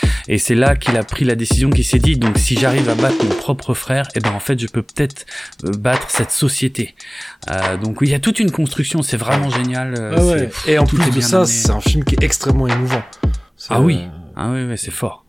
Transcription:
0.03 kick, closed hi-hat
0.24 closed hi-hat
0.45 closed hi-hat
0.66 kick, closed hi-hat
0.88 clap, closed hi-hat
0.95 closed hi-hat
1.02 closed hi-hat
1.09 closed hi-hat
1.30 closed hi-hat
1.51 kick, closed hi-hat
1.72 kick, closed hi-hat
1.93 kick, closed hi-hat, open hi-hat
2.00 kick, closed hi-hat
2.07 closed hi-hat
2.14 closed hi-hat
2.25 clap
2.35 kick, closed hi-hat
2.57 snare, closed hi-hat
2.64 snare, closed hi-hat
2.71 closed hi-hat
2.78 snare, closed hi-hat
2.85 snare, closed hi-hat
2.92 closed hi-hat
2.99 snare, closed hi-hat
3.06 snare, closed hi-hat
3.09 closed hi-hat
3.13 closed hi-hat
3.20 snare, closed hi-hat
3.27 snare, closed hi-hat
3.34 closed hi-hat
3.41 closed hi-hat
3.62 closed hi-hat
3.83 closed hi-hat
4.04 closed hi-hat
4.10 closed hi-hat
4.15 closed hi-hat
4.20 closed hi-hat
4.25 clap, closed hi-hat
4.47 closed hi-hat
4.68 closed hi-hat
4.89 closed hi-hat
5.10 closed hi-hat
5.31 closed hi-hat, open hi-hat
5.38 closed hi-hat
5.45 closed hi-hat
5.52 closed hi-hat
5.59 closed hi-hat
5.66 closed hi-hat
5.73 closed hi-hat
5.95 clap, closed hi-hat
6.16 clap, closed hi-hat
6.37 closed hi-hat
6.58 closed hi-hat
6.79 closed hi-hat
7.00 closed hi-hat
7.21 closed hi-hat
7.42 closed hi-hat
7.48 closed hi-hat
7.53 closed hi-hat
7.58 closed hi-hat
7.64 clap, closed hi-hat
7.85 closed hi-hat
8.06 closed hi-hat
8.27 closed hi-hat
8.48 closed hi-hat
8.69 open hi-hat
8.90 closed hi-hat
9.11 closed hi-hat
9.33 clap, closed hi-hat
9.43 closed hi-hat
9.54 clap, closed hi-hat
9.64 closed hi-hat
9.75 closed hi-hat
9.96 closed hi-hat
10.17 kick, closed hi-hat
10.38 closed hi-hat
10.59 closed hi-hat
10.80 kick, closed hi-hat
10.86 closed hi-hat
10.91 closed hi-hat
10.96 closed hi-hat
11.02 clap, closed hi-hat
11.23 closed hi-hat
11.44 closed hi-hat
11.65 kick, closed hi-hat
11.86 kick, closed hi-hat
12.07 kick, closed hi-hat, open hi-hat
12.14 kick, closed hi-hat
12.21 closed hi-hat
12.28 closed hi-hat
12.35 closed hi-hat
12.42 closed hi-hat
12.49 kick, closed hi-hat
12.71 clap, closed hi-hat
12.92 clap, closed hi-hat
13.13 closed hi-hat
13.23 kick
13.34 closed hi-hat

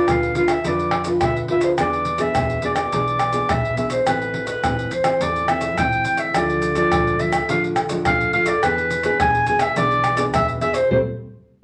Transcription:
Already playing: D4 F4 B4 D5
0.08 D2 D3 F5, pandeiro, tamborim, maracas, surdo
0.23 pandeiro, maracas
0.35 D4 F4 B4 F5, pandeiro, maracas
0.48 E5, pandeiro, tamborim, maracas, surdo
0.64 F2 D3 D4 F4 B4 D5, pandeiro, maracas, surdo
0.79 pandeiro, maracas
0.91 pandeiro, tamborim
1.04 D4 F4 B4, pandeiro, maracas, surdo
1.21 D2 D3 E5, pandeiro, tamborim, maracas, surdo
1.36 pandeiro, maracas, surdo
1.48 D4 F4 B4 E5, pandeiro, surdo
1.61 C5, pandeiro, maracas
1.78 E2 E3 B3 D4 G#4 D5, pandeiro, tamborim, maracas, surdo
1.93 pandeiro, maracas
2.05 pandeiro, maracas
2.18 B3 D4 G#4 E5, pandeiro, maracas, surdo
2.35 E2 B2, pandeiro, tamborim, maracas, surdo
2.50 pandeiro, maracas
2.62 B3 D4 G#4 D5, pandeiro, maracas
2.76 D5, pandeiro, tamborim, maracas, surdo
2.92 B1 E3 B3 D4 G#4, pandeiro, maracas, surdo
3.08 pandeiro, maracas
3.19 pandeiro, tamborim, maracas
3.33 B3 D4 G#4, pandeiro, maracas, surdo
3.49 B1 B2 E5, pandeiro, tamborim, maracas, surdo
3.65 pandeiro, maracas, surdo
3.77 B3 D4 G#4 E5, pandeiro, maracas, surdo
3.90 C5, pandeiro, maracas
4.06 A1 A2 E3 C4 E4 B4, pandeiro, tamborim, maracas, surdo
4.22 pandeiro, maracas
4.34 pandeiro
4.47 B4, pandeiro, maracas, surdo
4.63 A1 E3 C4 E4, pandeiro, tamborim, maracas, surdo
4.79 pandeiro, maracas
4.91 C5, pandeiro, maracas
5.04 E3 C4 E4, pandeiro, tamborim, maracas, surdo
5.20 E2 A2 D5, pandeiro, maracas, surdo
5.36 pandeiro, maracas
5.48 E3 C4 E4 E5, pandeiro, tamborim, maracas
5.61 pandeiro, maracas, surdo
5.77 A2 E3 C4 E4 G5, pandeiro, tamborim, maracas, surdo
5.92 pandeiro, maracas, surdo
6.05 G5, pandeiro, maracas, surdo
6.17 E5, pandeiro, maracas
6.34 D2 D3 F3 A3 D4 D5, pandeiro, tamborim, maracas, surdo
6.50 pandeiro, maracas
6.62 pandeiro, maracas
6.75 F3 A3 D4 D5, pandeiro, maracas, surdo
6.92 D2 A2, pandeiro, tamborim, maracas, surdo
7.07 pandeiro, maracas
7.19 F3 A3 D4 E5, pandeiro, maracas
7.32 pandeiro, tamborim, maracas, surdo
7.48 A1 D3 F3 A3 D4 F5, pandeiro, maracas, surdo
7.64 pandeiro, maracas
7.76 pandeiro, tamborim, maracas
7.89 F3 A3 D4, pandeiro, maracas, surdo
8.05 D2 A2 F5, pandeiro, tamborim, maracas, surdo
8.21 pandeiro, maracas, surdo
8.33 F3 A3 D4 F5, pandeiro, surdo
8.46 D5, pandeiro, maracas
8.62 E2 E3 B3 D4 G#4 B4, pandeiro, tamborim, maracas, surdo
8.78 pandeiro, maracas
8.90 pandeiro, maracas
9.03 B3 D4 G#4 B4, pandeiro, maracas, surdo
9.20 E2 B2 G#5, pandeiro, tamborim, maracas, surdo
9.35 pandeiro, maracas
9.46 B3 D4 G#4 G#5, pandeiro, maracas
9.59 E5, pandeiro, tamborim, maracas, surdo
9.76 B1 E3 B3 D4 G#4 D5, pandeiro, maracas, surdo
9.91 pandeiro, maracas
10.04 pandeiro, tamborim, maracas
10.17 B3 D4 G#4 D5, pandeiro, maracas, surdo
10.33 E2 B2 E5, pandeiro, tamborim, maracas, surdo
10.48 pandeiro, maracas, surdo
10.61 B3 D4 G#4 E5, pandeiro, maracas, surdo
10.74 C5, pandeiro, maracas
10.90 A1 G3 A3 C4 C5, surdo

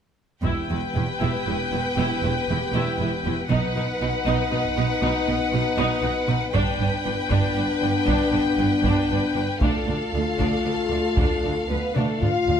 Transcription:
0.42 E1 E2 B3 E4 G4 B4 G5, taiko
0.69 E1 E2 E4
0.95 E1 E2 E4
1.19 E1 E2 E4
1.46 E1 E2 E4
1.71 E1 E2 E4
1.97 E1 E2 E4
2.22 E1 E2 E4
2.48 E1 E2 E4
2.73 E1 E2 E4
2.99 E1 E2 E4
3.25 E1 E2 E4
3.49 B1 B2 B3 D#4 B4 F#5, taiko
3.75 B1 B2 D#4
4.01 B1 B2 D#4
4.26 B1 B2 D#4
4.51 B1 B2 D#4
4.65 taiko
4.77 B1 B2 D#4
5.02 B1 B2 D#4
5.27 B1 B2 D#4
5.52 B1 B2 D#4
5.77 B1 B2 D#4
6.03 B1 B2 D#4
6.28 B1 B2 D#4
6.52 G1 G2 B3 D4 B4 G5, taiko
6.80 G1 G2 D4
7.05 G1 G2 D4
7.30 G1 G2 D4, taiko
7.56 G1 G2 D4
7.82 G1 G2 D4
8.07 G1 G2 D4, taiko
8.33 G1 G2 D4
8.58 G1 G2 D4
8.84 G1 G2 D4, taiko
9.10 G1 G2 D4
9.35 G1 G2 D4
9.61 D2 A3 D4 F4 A4 F5, taiko
9.86 D2 D4
10.13 D2 D4
10.38 D2 D4, taiko
10.65 D2 D4
10.91 D2 D4
11.17 D2 D4, taiko
11.43 D2 D4
11.68 D2 B3 D4 B4
11.94 D2 A3 D4 A4, taiko mid
12.20 D2 D4 F4 F5, taiko low-mid
12.47 D2 D4, taiko low

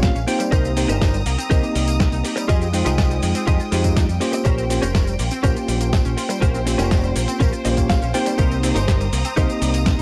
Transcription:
Already playing: A#1 A#3 C#4 F4 G4 C#5 F5
0.03 C4 F5, kick, snare, closed hi-hat, tambourine, shaker
0.15 A#1 C#4, tambourine, shaker
0.27 A#3 C4 D#4 F4 G4 C5 G5, muted clean electric guitar stroke, open hi-hat, shaker
0.39 G3, muted clean electric guitar stroke, closed hi-hat, tambourine, shaker
0.51 C2 G3 D#4 G4 A#4 C5 A#5 D#6, kick, closed hi-hat, tambourine, shaker
0.65 C4, tambourine, shaker
0.77 A#3 C4 D#4 G4 C5, open hi-hat, shaker
0.88 G1 D#4 G4 A#4 C5, closed hi-hat, tambourine, shaker
1.01 G4, kick, snare, closed hi-hat, tambourine, shaker
1.14 G3, tambourine, shaker
1.26 C2 A#3, open hi-hat, shaker
1.38 C4, closed hi-hat, tambourine, shaker
1.50 C2 A#3 C4 D#4 G4 A#4 C5 D#5, kick, closed hi-hat, tambourine, shaker
1.63 G4, tambourine, shaker
1.75 C2 G3, muted clean electric guitar stroke, open hi-hat, shaker
1.88 A#3, closed hi-hat, tambourine, shaker
2.00 C4, kick, snare, closed hi-hat, tambourine, shaker
2.12 C2 D#4, tambourine, shaker
2.24 G4, muted clean electric guitar stroke, open hi-hat, shaker
2.36 G3, muted clean electric guitar stroke, closed hi-hat, tambourine, shaker
2.48 F2 G3 G#3 F4 G4 G#4 D#5 G5 D#6, kick, closed hi-hat, tambourine, shaker
2.61 C4, tambourine, shaker
2.73 G#3 C4 D#4 F4 C5 G5, open hi-hat, shaker
2.85 C2 D#4 F4 G4 G#4 D#5, snare, closed hi-hat, tambourine, shaker
2.98 F4, kick, snare, closed hi-hat, tambourine, shaker
3.11 G3, tambourine, shaker
3.23 F2 G#3, open hi-hat, shaker
3.35 C4, closed hi-hat, tambourine, shaker
3.47 F2 D#4 F4 G4 G#4 D#5, kick, closed hi-hat, tambourine, shaker
3.60 F4, tambourine, shaker
3.71 F2 G3 G#3 D#4 F4 G4 C5, muted clean electric guitar stroke, open hi-hat, shaker
3.84 G#3 C4 D#4 F4 G4 D#5, kick, closed hi-hat, tambourine, shaker
3.96 D#4, kick, snare, closed hi-hat, tambourine, shaker
4.08 F2 G3, tambourine, shaker
4.20 A#3 C#4 F4 G4 C5, muted clean electric guitar stroke, open hi-hat, shaker
4.32 C4, muted clean electric guitar stroke, closed hi-hat, tambourine, shaker
4.45 A#1 G3 C#4 G4 A#4 C5, kick, closed hi-hat, tambourine, shaker
4.58 C4, tambourine, shaker
4.70 A#3 C4 C#4 F4 G4 C5, open hi-hat, shaker
4.82 F1 C#4 G4 A#4 C5, closed hi-hat, tambourine, shaker
4.95 F4, kick, snare, closed hi-hat, tambourine, shaker
5.07 G3, tambourine, shaker
5.19 A#1 A#3, open hi-hat, shaker
5.31 C4, closed hi-hat, tambourine, shaker
5.43 A#1 A#3 C#4 F4 G4 A#4 C5, kick, closed hi-hat, tambourine, shaker
5.56 F4, tambourine, shaker
5.68 A#1 G3, muted clean electric guitar stroke, open hi-hat, shaker
5.81 A#3, closed hi-hat, tambourine, shaker
5.93 C4, kick, snare, closed hi-hat, tambourine, shaker
6.05 A#1 C#4, tambourine, shaker
6.17 F4, muted clean electric guitar stroke, open hi-hat, shaker
6.29 G3, muted clean electric guitar stroke, closed hi-hat, tambourine, shaker
6.41 A#1 G3 C#4 G4 A#4 C5, kick, closed hi-hat, tambourine, shaker
6.54 C4, tambourine, shaker
6.66 A#3 C4 C#4 F4 G4 C5, open hi-hat, shaker
6.78 F1 C#4 G4 A#4 C5, snare, closed hi-hat, tambourine, shaker
6.91 F4, kick, snare, closed hi-hat, tambourine, shaker
7.03 G3, tambourine, shaker
7.16 A#1 A#3, open hi-hat, shaker
7.28 C4, closed hi-hat, tambourine, shaker
7.40 A#1 C#4 G4 A#4 C5, kick, closed hi-hat, tambourine, shaker
7.52 F4, tambourine, shaker
7.64 A#1 G3 A#3 C#4 F4 G4 C5 D#5, muted clean electric guitar stroke, open hi-hat, shaker
7.77 A#3 C#4 F4 G4 C#5, kick, closed hi-hat, tambourine, shaker
7.90 C4 F5, kick, snare, closed hi-hat, tambourine, shaker
8.02 A#1 C#4, tambourine, shaker
8.13 A#3 C4 D#4 F4 G4 C5 G5, muted clean electric guitar stroke, open hi-hat, shaker
8.26 G3, muted clean electric guitar stroke, closed hi-hat, tambourine, shaker
8.38 C2 G3 D#4 G4 A#4 C5 A#5 D#6, kick, closed hi-hat, tambourine, shaker
8.51 C4, tambourine, shaker
8.63 A#3 C4 D#4 G4 C5, open hi-hat, shaker
8.75 G1 D#4 G4 A#4 C5, closed hi-hat, tambourine, shaker
8.88 G4, kick, snare, closed hi-hat, tambourine, shaker
9.00 G3, tambourine, shaker
9.13 C2 A#3, open hi-hat, shaker
9.25 C4, closed hi-hat, tambourine, shaker
9.36 C2 A#3 C4 D#4 G4 A#4 C5 D#5, kick, closed hi-hat, tambourine, shaker
9.49 G4, tambourine, shaker
9.61 C2 G3, muted clean electric guitar stroke, open hi-hat, shaker
9.74 A#3, closed hi-hat, tambourine, shaker
9.86 C4, kick, snare, closed hi-hat, tambourine, shaker
9.99 C2 D#4, shaker

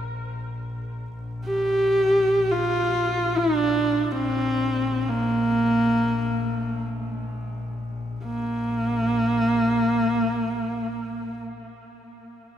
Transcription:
Already playing: A#1
1.15 A#1
1.45 G4
2.51 F4
3.37 D4
4.12 C4
5.09 A#3
8.24 A#1 A#3

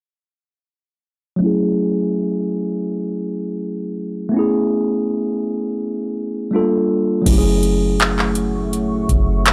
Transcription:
1.36 F#3 A3
1.41 C#4 E4
1.46 G#4
4.29 A3 B3
4.34 C#4 E4
4.39 G#4
6.51 G3 A3 D4 F4
6.56 A#3 A4
7.22 F#3 A3
7.26 F#1 A3 C#4 E4 E5 F#5 C#6, kick, closed hi-hat, crash
7.32 G4
7.38 G#4
7.63 closed hi-hat
8.00 clap, closed hi-hat
8.19 clap
8.35 closed hi-hat
8.73 closed hi-hat
9.09 F#1, kick, closed hi-hat
9.46 clap, closed hi-hat

